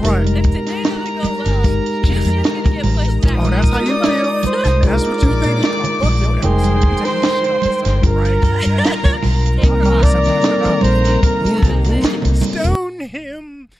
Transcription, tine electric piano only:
X:1
M:4/4
L:1/8
Q:"Swing 16ths" 1/4=75
K:Cm
V:1 name="Tine electric piano"
[G,A,EGB]3 z [A,EGB]3 z | [A,EFB]3 z [A,DEFA]3 z | [G,A,EBg]3 z [G,DFAB]3 z | [G,B,CEB]2 [G,B,CE=AB]3 z3 |]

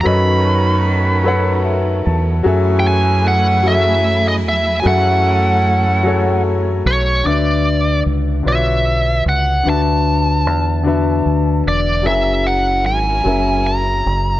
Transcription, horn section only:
X:1
M:6/8
L:1/8
Q:3/8=50
K:F#dor
V:1 name="Horn section"
[D,CF]4- [D,CF] z | [E,CG]4- [E,CG] z | [E,CA]4- [E,CA] z | [K:Dlyd] z6 |
z6 | z6 |]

